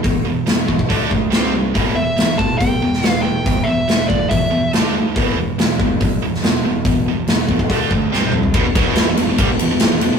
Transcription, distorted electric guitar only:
X:1
M:4/4
L:1/16
Q:1/4=141
K:Em
V:1 name="Distorted electric guitar" clef=bass
[E,,B,,]2 [E,,B,,]2 [E,,B,,]2 [E,,B,,]2 [D,A,D]2 [D,A,]2 [C,G,C]2 [C,G,]2 | [E,,B,,E,]2 [E,,B,,]2 [E,,B,,]2 [E,,B,,]2 [E,,B,,]2 [E,,B,,]2 [E,,B,,]2 [E,,B,,]2 | [E,,B,,]2 [E,,B,,]2 [E,,B,,]2 [E,,B,,]2 [E,,B,,]2 [E,,B,,]2 [D,A,D]2 [D,A,]2 | [E,,B,,E,]2 [E,,B,,]2 [E,,B,,]2 [E,,B,,]2 [E,,B,,]2 [E,,B,,]2 [E,,B,,]2 [E,,B,,]2 |
[E,,B,,]2 [E,,B,,]2 [E,,B,,]2 [E,,B,,]2 [D,A,D]2 [D,A,]2 [C,G,C]2 [C,G,]2 | [E,,B,,] z [B,,F,] [E,,B,,E,]2 [E,,B,,] [E,,B,,] [E,,B,,] [C,G,] [E,,B,,] [E,,B,,] [E,,B,,] [E,,B,,] [E,,B,,] [E,,B,,] z |]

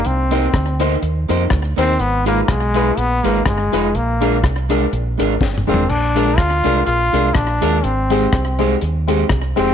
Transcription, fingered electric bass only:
X:1
M:4/4
L:1/8
Q:"Swing" 1/4=123
K:Bbmix
V:1 name="Fingered electric bass" clef=bass
C,,2 D,,2 E,, F,, D,, E,, | A,,,2 _C,,2 B,,, A,,, G,,, F,,, | B,,,2 C,,2 B,,, A,,, G,,, F,,, | B,,,2 D,, C,, B,,, C,, B,,, E,, |
A,,,2 C,,2 E,,2 C,, F,,, |]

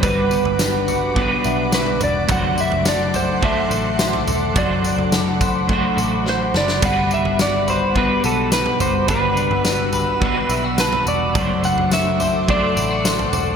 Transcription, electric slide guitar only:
X:1
M:4/4
L:1/8
Q:1/4=106
K:G
V:1 name="Electric slide guitar"
B6 B d | f e d c e4 | d2 z4 c d | f e d c B A B c |
B6 B d- | d f e2 d4 |]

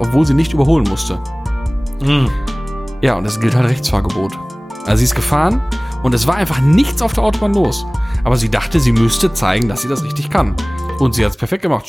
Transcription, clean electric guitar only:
X:1
M:4/4
L:1/8
Q:1/4=148
K:Bb
V:1 name="Clean electric guitar"
B2 z2 A3 B | z3 c d2 z2 | d2 z2 c3 A | z3 A B2 z2 |
B2 z2 A3 B | z3 c d2 z2 | d2 z2 c3 A |]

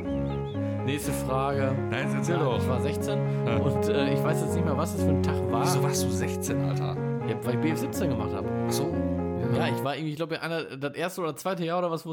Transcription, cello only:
X:1
M:5/4
L:1/8
Q:1/4=122
K:F#
V:1 name="Cello" clef=bass
C,,2 G,,2 C,, z G,,2 C, z | F,,2 C,2 F,, z C,2 F,, z | F,,2 C,2 F,, z C,2 C, B,, | A,,2 E,, z A,,2 E,,2 A,,2 |]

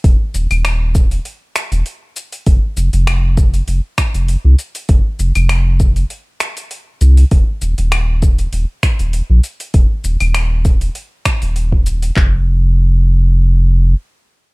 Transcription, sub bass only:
X:1
M:4/4
L:1/16
Q:"Swing 16ths" 1/4=99
K:Ebmix
V:1 name="Sub bass" clef=bass
E,,, z E,,, E,,,4- E,,, z3 E,,, z4 | F,,, z F,,, F,,,4- F,,, F,,, z2 F,,, z C,, z2 | F,,, z F,,, F,,,4- F,,, z6 C,, z | E,,, z E,,, E,,,4- E,,, E,,, z2 E,,, z B,,, z2 |
E,,, z E,,, E,,,4- E,,, z3 E,,,4- E,,, | F,,,12 z4 |]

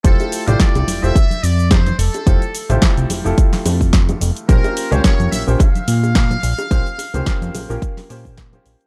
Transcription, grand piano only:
X:1
M:4/4
L:1/16
Q:"Swing 16ths" 1/4=108
K:F
V:1 name="Grand piano"
[A,EFGc]3 [A,EFGd]4 [A,EFGc] z8 | [A,EFGc] z2 [A,EFGc]4 [A,EFGA]8- [A,EFGA] | [B,_DFGc]3 [B,DFG_d]4 [B,DFGc] z8 | [B,_DFGc] z2 [B,DFGc]4 [B,DFGB]3 [B,DFGc]3 [B,DFGc]3 |]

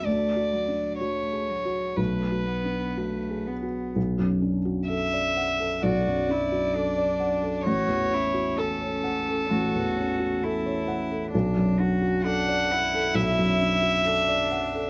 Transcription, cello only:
X:1
M:4/4
L:1/8
Q:1/4=65
K:Bm
V:1 name="Cello"
A, F, A, F, A, B, A, B, | z4 F E D2 | F E C2 F2 E2 | D F D E3 D2 |]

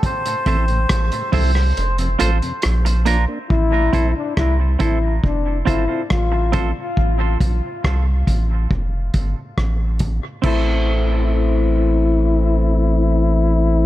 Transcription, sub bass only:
X:1
M:4/4
L:1/16
Q:1/4=69
K:Aphr
V:1 name="Sub bass" clef=bass
z2 A,,,2 A,,, z C,,2 F,,,2 A,,, z B,,,3 z | A,,,2 B,,, z C,,2 A,,,2 F,,,2 G,,, z A,,,3 z | A,,,2 B,,, z C,,2 A,,,2 F,,,2 G,,, z A,,,3 z | A,,,16 |]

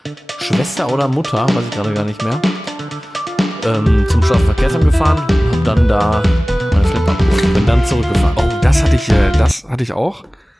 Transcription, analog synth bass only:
X:1
M:4/4
L:1/8
Q:1/4=126
K:Ddor
V:1 name="Analog synth bass" clef=bass
z8 | z8 | E,, E,, E,, E,,, E,, E,, E,,, E,, | E,, E,, E,, E,,, E,, E,, E,, E,,, |
D,, D,, D,, D,,, D,, D,, D,,, D,, |]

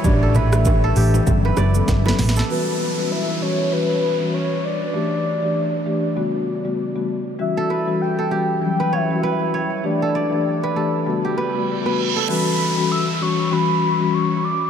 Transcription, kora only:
X:1
M:4/4
L:1/16
Q:"Swing 16ths" 1/4=98
K:Edor
V:1 name="Kora"
z A B z2 A G z2 B d z2 B z A | z16 | z16 | z A B z2 A G z2 B c z B z c z |
z A d z2 B A z2 G B z2 B z A | z16 |]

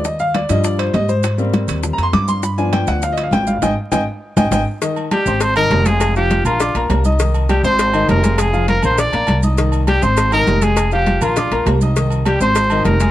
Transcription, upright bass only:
X:1
M:4/4
L:1/8
Q:1/4=202
K:Cm
V:1 name="Upright bass" clef=bass
E,,3 G,,3 A,,2- | A,,3 E,,2 F,, G,,2- | G,,3 D,,3 A,,,2 | A,,, z A,,, z2 A,,, A,,, z |
z3 A,,,3 F,,,2- | F,,,3 B,,,2 B,,, C,,2- | C,,3 A,,,3 F,,,2- | F,,,3 B,,,2 B,,, C,,2- |
C,,3 A,,,3 F,,,2- | F,,,3 B,,,2 B,,, C,,2- | C,,3 A,,,3 F,,,2 |]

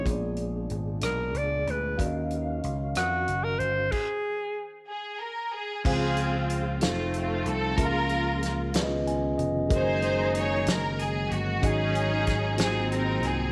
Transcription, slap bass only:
X:1
M:6/8
L:1/8
Q:3/8=62
K:Db
V:1 name="Slap bass" clef=bass
B,,,2 A,,, _C,, D,, =D,, | E,,2 D,, F,, G,,, =G,,, | z6 | D,,3 F,,,2 C,, |
D,,3 D,,2 F,,, | G,,,3 G,,,2 =G,,, | A,,,3 A,,,2 C,, |]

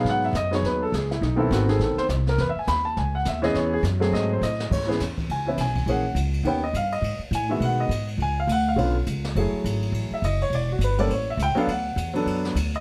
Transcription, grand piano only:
X:1
M:4/4
L:1/8
Q:"Swing" 1/4=206
K:E
V:1 name="Grand piano"
f e d c B A G E | D E F G A =c z ^A | (3B e g b a g f e d | c G z2 d ^B d2 |
[K:C#m] c2 z2 g e g2 | f2 z2 [f=g] d ^e d- | d z g e f d2 z | g ^e f e2 z3 |
z4 z e d c | =d F B d [^Bc] e =g ^e | f3 z4 d |]
V:2 name="Grand piano"
[F,B,DG]2 z [F,B,DG]3 z2 | z [D,B,=CA]2 [D,B,CA]3 z2 | z6 z [E,B,CG]- | [E,B,CG]2 z [F,A,=CG]3 z2 |
[K:C#m] z [E,B,CG] z3 [E,B,CE] z2 | [E,^A,CG] z3 [D,B,C=G] z3 | z3 [D,G,B,F]3 z2 | z4 [=D,B,C^E] z3 |
[F,A,EG]4- [F,A,EG] z3 | z3 [=G,^A,C=A] z3 [F,B,=DA] | z3 [F,B,=DA]3 z2 |]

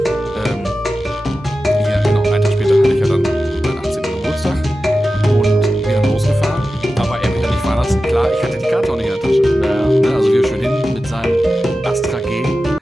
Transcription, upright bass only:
X:1
M:4/4
L:1/16
Q:1/4=150
K:Eb
V:1 name="Upright bass" clef=bass
B,,,3 B,,,3 B,,,4 B,,,3 E,,3 | A,,,3 A,,,3 A,,,4 A,,,3 A,,,3 | E,,3 E,,3 E,,4 E,,3 E,,3 | A,,,3 A,,,3 A,,,4 A,,,3 A,,,3 |
B,,,3 B,,,3 B,,,4 B,,,2 C,,2 D,,2 | E,,2 E,3 B,,,3 E,,2 E,4 D,,2 | C,,2 C,3 G,,3 C,,2 C,4 C,,2 | F,,2 F,3 C,,3 F,,2 F,4 C,,2 |]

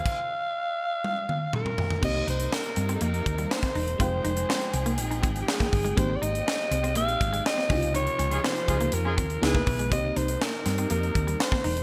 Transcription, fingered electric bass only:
X:1
M:4/4
L:1/8
Q:1/4=122
K:Cphr
V:1 name="Fingered electric bass" clef=bass
z8 | C,, C,, z G,, F,, E,, z =E,,, | F,,, F,,, z C,, B,,, A,,, z G,,, | A,,, A,,, z C,, B,,, A,,, z D,,- |
D,, D,, z D,, F,, E,, D,, _C,, | C,, C,, z G,, F,, E,, z =E,,, |]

